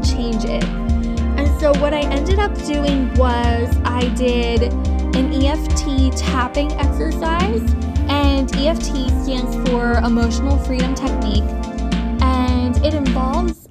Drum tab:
HH |x-xxx-xxx-xxx-xx|x-xxx-xxx-xxx-xx|xxxxx-xxxxxxxxxx|x-xxx-xxx-xxx-xx|
SD |----o---o---o---|----o---o---o---|----o---o---o---|----o---o---o---|
BD |o-----o-o-o-----|o-----o-o-o-----|o-o---o-o-o-----|o-----o-o-o-----|

HH |x-xxx-xxx-xxx-xx|x-xxx-xxx-xxx-xx|
SD |----o---o---o---|----o---o---o---|
BD |o-----o-o-o-----|o-----o-o-o-----|